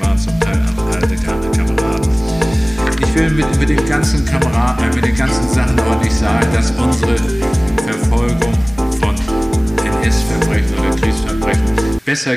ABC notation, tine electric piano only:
X:1
M:4/4
L:1/16
Q:"Swing 16ths" 1/4=120
K:Am
V:1 name="Tine electric piano"
z6 [CEGA] z3 [CEGA]4 [CEGA]2- | [CEGA]6 [CEGA] z [CEGA]2 z [CEGA]4- [CEGA] | z6 [CDFA] z3 [CDFA]4 [CDFA]2- | [CDFA]6 [CDFA] z [CDFA]2 z [CDFA]4- [CDFA] |
z6 [CEGA] z3 [CEGA]4 [CEGA]2- | [CEGA]6 [CEGA] z [CEGA]2 z [CEGA]4- [CEGA] |]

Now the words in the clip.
waren, zum Teil alte Kameraden. Ich will mit, mit, den ganzen Kamera äh, mit den ganzen Sachen aber nicht sagen, dass unsere Verfolgung von NS-Verbrechen oder Kriegsverbrechen besser